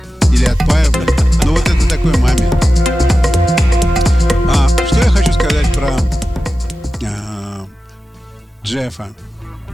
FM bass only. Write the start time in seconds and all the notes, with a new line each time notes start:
0.46 F1
0.60 D#1
1.08 C2
1.42 F1
1.66 F1
1.80 F1
2.38 F1
2.52 D#1
3.00 C2
3.34 F2
3.82 D#1
3.96 F1
4.30 F1
4.44 D#1
4.92 C2
5.26 F1
5.50 F1
5.64 F1
6.22 F1
6.36 D#1
6.84 C2
7.18 F1
7.32 F1
7.66 F2